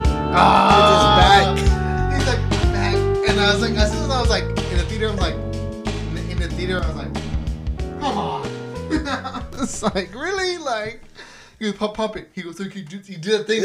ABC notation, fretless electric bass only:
X:1
M:4/4
L:1/16
Q:"Swing 16ths" 1/4=93
K:Dm
V:1 name="Fretless electric bass" clef=bass
D,,3 z _E,,2 C,,2 D,,4 ^F,,,4 | G,,,3 z B,,,2 D,,2 B,,,2 A,,,2 E,,,4 | ^F,,,3 z ^G,,,2 A,,,2 =B,,,2 ^C,,2 ^D,,4 | E,,3 z =B,,2 E,,2 ^F,,2 _E,,2 ^C,,4 |
F,,3 z _E,,2 C,,2 A,,,2 G,,2 E,,4 |]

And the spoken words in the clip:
ah, with his back. He's like my back, and I was like, as soon as I was like in the theater, I was like, in the, in the theater, I was like. Come on. it's like really like he pump pump it. He goes he, he did a thing.